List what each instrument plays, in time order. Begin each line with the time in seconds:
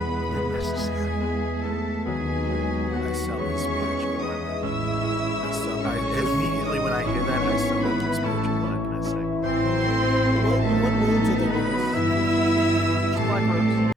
Already playing: double bass section E2, timpani E2, harp E3 B3 E4 B4 E5, french horn section G#3 B3, cello section B3, clarinet G#4, oboe B4, violin section B4 B5, flute B6
0.16 harp G#4
0.36 viola section G#3 B3, harp B4
0.58 harp E5
0.76 double bass section E2, cello section G#3, viola section G#3 B3, oboe G#4, violin section G#4 G#5, harp B4
1.20 viola section G#3 B3, harp E4
1.42 harp B3
1.62 viola section G#3 B3, cello section A3, harp E4, oboe A4, violin section A4 A5
1.85 harp B3
2.05 double bass section D#2, harp D#3, viola section F#3 B3, french horn section F#3, cello section G#3, clarinet F#4, violin section G#4 G#5, oboe G#4
2.27 harp D#4
2.49 viola section F#3 B3, harp F#4
2.71 harp D#4
2.91 cello section F#3, viola section F#3 B3, violin section F#4 F#5, oboe F#4, harp B4
3.17 harp F#5
3.36 double bass section E2, harp E3, french horn section G#3, viola section G#3 B3, cello section C#4, clarinet G#4, violin section C#5 C#6, oboe C#5
3.60 harp B3
3.80 viola section G#3 B3, harp E4
4.03 harp G#4
4.22 viola section G#3 B3, cello section D#4, harp B4, violin section D#5 D#6, oboe D#5
4.42 harp E5
4.61 double bass section A1, harp A2, viola section G#3 C#4, french horn section C#4, cello section E4, violin section E5 E6, oboe E5, flute C#6
4.81 harp E3
5.02 viola section G#3 C#4, harp E4
5.22 harp G#4
5.42 viola section G#3 C#4, harp C#5
5.62 harp E5
5.82 double bass section A1, viola section G#3 C#4, cello section C#4, violin section C#5 C#6, harp C#5, oboe C#5
6.03 harp G#4
6.24 viola section G#3 C#4, harp E4
6.44 harp E3
6.64 viola section G#3 C#4, cello section D#4, harp E4, violin section D#5 D#6, oboe D#5
6.85 harp E3
7.04 double bass section G#1, harp G#2, french horn section E3 B3, viola section G#3 E4, cello section C#4, clarinet E4, oboe C#5, violin section C#5 C#6, flute B6
7.24 harp G#3
7.44 viola section G#3 E4, harp E4
7.64 harp G#4
7.83 viola section G#3 E4, cello section B3, oboe B4, harp B4, violin section B4 B5
8.04 harp E5
8.23 double bass section A1, harp A2, cello section A3, viola section C#4 E4, french horn section C#4, oboe A4, violin section A4 A5, flute C#6
8.43 harp E3
8.63 viola section C#4 E4, harp E4
8.83 harp E3
9.03 viola section C#4 E4, harp C#5
9.24 harp E5
9.43 double bass section A1, harp A2, viola section E3 E4, french horn section C4, cello section C4, oboe C5, violin section C5 C6, flute C7
9.64 harp E3, viola section F#3
9.83 viola section A3, harp E4
10.03 viola section C4, harp F#4
10.23 viola section A3, harp C5
10.42 viola section F#3, harp E5
10.63 harp A2, viola section D#3 D#4, french horn section D#3 B3, cello section A3, clarinet D#4, violin section A4 A5, oboe A4, flute B6
10.85 viola section F#3, harp A3
11.06 viola section A3, harp D#4
11.28 viola section B3, harp F#4
11.50 viola section A3, cello section B3, violin section B4 B5, oboe B4, harp B4
11.73 viola section F#3, harp D#5
11.93 double bass section G1, harp G2, french horn section E3, viola section E3 E4, clarinet E4, cello section E4, violin section E5 E6, oboe E5
12.16 harp G3, viola section G3
12.36 viola section B3
12.56 viola section G3, harp G4
12.76 viola section E3, harp B4
12.96 viola section G3, harp E5
13.16 double bass section A1, harp A2, viola section E3 G4, french horn section G3 C4, cello section A3, clarinet G4, violin section A4 A5, oboe A4, flute C7
13.36 harp E3, viola section G3
13.56 viola section A3, harp E4
13.76 viola section C4, harp G4